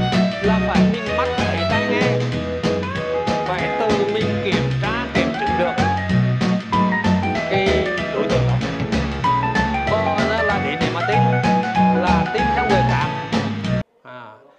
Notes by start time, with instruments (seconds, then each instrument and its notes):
Already playing: upright bass B1
0.00 fiddle F#5
0.12 upright bass A1, steel-string acoustic guitar B2 F#3 A3 D#4 F#4, fiddle E5, kick, snare, hi-hat pedal, ride
0.31 fiddle D5, ride
0.43 upright bass C#2, steel-string acoustic guitar B2 F#3 A3 D#4 F#4, fiddle D#5, kick, ride
0.64 fiddle F#4
0.74 upright bass D#2, steel-string acoustic guitar B2 F#3 A3 D#4 F#4, fiddle A4, kick, snare, hi-hat pedal, ride
0.94 fiddle C#5, ride
1.06 upright bass E2, steel-string acoustic guitar E3 B3 D#4 G#4, fiddle D#5, kick, ride
1.25 fiddle F#5, ride
1.38 upright bass F#2, steel-string acoustic guitar E3 B3 D#4 G#4, fiddle G#5, kick, snare, hi-hat pedal, ride
1.57 fiddle E5, ride
1.69 upright bass G#2, steel-string acoustic guitar E3 B3 D#4 G#4, fiddle D#5, kick, ride
1.88 upright piano G#3 B3 D#4 E4 G#4
2.00 upright bass B2, steel-string acoustic guitar E3 B3 D#4 G#4, kick, snare, hi-hat pedal, ride
2.20 snare, ride
2.32 upright bass E2, steel-string acoustic guitar E3 B3 D#4 G#4, upright piano G#3 B3 D#4 E4 G#4, kick, ride
2.63 upright bass F#2, steel-string acoustic guitar E3 B3 D#4 G#4, upright piano G#3 B3 D#4 E4 G#4, kick, snare, hi-hat pedal, ride
2.83 electric slide guitar C#5, ride
2.95 upright bass E2, steel-string acoustic guitar E3 B3 D#4 G#4, kick, ride
3.14 electric slide guitar G#4
3.26 upright bass D#2, steel-string acoustic guitar E3 B3 D#4 G#4, kick, snare, hi-hat pedal, ride
3.46 electric slide guitar F#4, ride
3.58 upright bass C#2, steel-string acoustic guitar C#3 G#3 B3 F4 G#4, electric slide guitar G#4, kick, ride
3.89 upright bass A1, steel-string acoustic guitar C#3 G#3 B3 F4 G#4, upright piano G#3 B3 C#4 F4 G#4, kick, snare, hi-hat pedal, ride
4.08 ride
4.21 upright bass G#1, steel-string acoustic guitar C#3 G#3 B3 F4 G#4, kick, ride
4.40 muted upright bass stroke
4.52 upright bass C2, steel-string acoustic guitar C#3 G#3 B3 F4 G#4, kick, snare, hi-hat pedal, ride
4.71 ride
4.83 upright bass C#2, steel-string acoustic guitar C#3 E3 A#3 C#4 F#4, upright piano A#3 C#4 E4 F#4 A#4, kick, ride
5.14 upright bass D#2, steel-string acoustic guitar C#3 E3 A#3 C#4 F#4, upright piano A#3 C#4 E4 F#4 A#4, electric slide guitar E5, kick, snare, hi-hat pedal, ride
5.34 electric slide guitar G#5, muted upright bass stroke, ride
5.46 upright bass E2, steel-string acoustic guitar C#3 E3 A#3 C#4 F#4, kick, ride
5.65 electric slide guitar F#5, muted upright bass stroke
5.78 upright bass F#2, steel-string acoustic guitar C#3 E3 A#3 C#4 F#4, electric slide guitar G#5, kick, snare, hi-hat pedal, ride
5.97 electric slide guitar D#5, ride
6.09 steel-string acoustic guitar B2 F#3 A3 D#4 F#4, upright bass B2, kick, ride
6.41 upright bass A2, steel-string acoustic guitar B2 F#3 A3 D#4 F#4, kick, snare, hi-hat pedal, ride
6.60 ride
6.72 upright bass G#2, steel-string acoustic guitar B2 F#3 A3 D#4 F#4, upright piano A3 B3 D#4 F#4 A4, electric slide guitar B5, kick, ride
6.92 electric slide guitar A#5
7.04 upright bass F#2, steel-string acoustic guitar B2 F#3 A3 D#4 F#4, electric slide guitar A5, kick, snare, hi-hat pedal, ride
7.22 upright piano G#3 B3 D#4 E4 F#4, electric slide guitar G5, ride
7.35 upright bass E2, steel-string acoustic guitar E3 B3 D#4 G#4, electric slide guitar E5, kick, snare, ride
7.54 electric slide guitar G5, kick
7.66 upright bass D#2, steel-string acoustic guitar E3 B3 D#4 G#4, upright piano G#3 B3 D#4 E4 G#4, electric slide guitar E5, kick, snare, hi-hat pedal, ride
7.85 electric slide guitar D5, muted upright bass stroke, ride
7.97 upright bass C#2, steel-string acoustic guitar E3 B3 D#4 G#4, electric slide guitar E5, kick, ride
8.16 upright piano G#3 B3 D#4 E4 G#4
8.29 upright bass B1, steel-string acoustic guitar E3 B3 D#4 G#4, kick, snare, hi-hat pedal, ride
8.49 ride
8.61 upright bass A1, steel-string acoustic guitar C#3 E3 A3 C#4 G#4, kick, snare, ride
8.79 upright piano A3 C#4 E4 G#4 A4, kick
8.92 upright bass C#2, steel-string acoustic guitar C#3 E3 A3 C#4 G#4, kick, snare, hi-hat pedal, ride
9.11 ride
9.24 upright bass B1, steel-string acoustic guitar C#3 E3 A3 C#4 G#4, electric slide guitar B5, kick, ride
9.43 upright piano A3 C#4 E4 G#4 A4, electric slide guitar A5
9.55 upright bass C#2, steel-string acoustic guitar C#3 E3 A3 C#4 G#4, electric slide guitar A5, kick, snare, hi-hat pedal, ride
9.74 electric slide guitar G5, ride
9.86 upright bass F#2, steel-string acoustic guitar C#3 E3 A#3 C#4 F#4, upright piano A#3 C#4 E4 F#4 A#4, electric slide guitar E5, kick, ride
10.06 electric slide guitar G5
10.18 upright bass E2, steel-string acoustic guitar C#3 E3 A#3 C#4 F#4, electric slide guitar E5, kick, snare, hi-hat pedal, ride
10.37 electric slide guitar D5, ride
10.49 upright bass F#2, steel-string acoustic guitar C#3 E3 A#3 C#4 F#4, electric slide guitar F#5, kick, ride
10.69 muted upright bass stroke
10.81 upright bass A#2, steel-string acoustic guitar C#3 E3 A#3 C#4 F#4, kick, snare, hi-hat pedal, ride
11.00 electric slide guitar F#5, ride
11.12 upright bass B2, steel-string acoustic guitar B2 F#3 B3 D#4 F#4, electric slide guitar G#5, kick, ride
11.33 electric slide guitar F#5
11.43 upright bass A2, steel-string acoustic guitar B2 F#3 B3 D#4 F#4, electric slide guitar G#5, kick, snare, hi-hat pedal, ride
11.63 electric slide guitar F#5, snare, ride
11.75 upright bass F#2, steel-string acoustic guitar B2 F#3 B3 D#4 F#4, electric slide guitar G#5, kick, ride
11.93 upright piano F#3 B3 D#4 F#4 B4, electric slide guitar F#5
12.06 upright bass D#2, steel-string acoustic guitar B2 F#3 B3 D#4 F#4, electric slide guitar G#5, kick, snare, hi-hat pedal, ride
12.25 electric slide guitar F#5, ride
12.38 upright bass C#2, steel-string acoustic guitar C#3 E3 A3 C#4 G#4, electric slide guitar G#5, kick, ride
12.56 upright piano A3 C#4 E4 G#4 A4, electric slide guitar F#5
12.69 upright bass B1, steel-string acoustic guitar C#3 E3 A3 C#4 G#4, electric slide guitar G#5, kick, snare, hi-hat pedal, ride
12.89 electric slide guitar A5, snare, ride
13.01 upright bass A1, steel-string acoustic guitar C#3 E3 A3 C#4 G#4, kick, ride
13.32 upright bass G#1, steel-string acoustic guitar C#3 E3 A3 C#4 G#4, kick, snare, hi-hat pedal, ride
13.64 upright bass B1, steel-string acoustic guitar B2 F#3 A3 D#4 F#4, kick, ride